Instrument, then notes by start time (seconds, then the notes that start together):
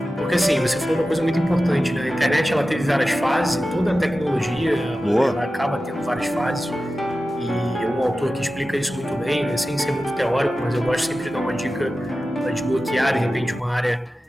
hollow-body jazz guitar
Already playing: C3 D3 G3
0.05 G4
0.17 G3 B4
0.42 D5
0.55 C3 C5
0.81 E4
0.95 G3
1.20 G4
1.33 C3 E4
1.59 E4
1.70 B2
1.95 A2
2.09 G2 D3 B3 E4 A4
2.35 A4
2.48 A2
2.74 B2
2.86 C3 E3 B3 D4 E4
3.11 D4
3.25 E3
3.52 B3
3.62 G2 A4
3.88 G4
4.01 E3
4.27 G4
4.39 F#2 F#3 A3 C4 F#4
4.67 E4
4.77 G#2
5.02 F#2
5.15 F2 F3 A3 B3 F4
5.41 G4
5.55 G2
5.80 F2
5.93 E2 E3 G3 D4 G4
6.20 D4
6.32 E3 G3
6.58 G3
6.70 B2 A4
6.98 G4
7.10 E3
7.47 F#2 F#3 A#3 C#4 F#4
7.75 G#4
7.86 F#3
8.13 A#3
8.25 C#3 C#4
8.63 G#2
8.89 F#2
9.03 F2 F3 G3 D4 G4
9.28 D4
9.42 F3 G3
9.66 G3
9.79 C3 A4
10.05 G4
10.17 F3
10.43 F4
10.56 D3 A3 C4
10.81 E4
10.96 E3
11.20 F3
11.34 G2 D3 B3 D4 F4
11.59 F4
11.71 A2
11.97 B2
12.09 C3 E3 B3 D4 E4
12.36 D4
12.48 E3
12.74 B3
12.86 G2 A4
13.12 G4
13.26 A2
13.51 G2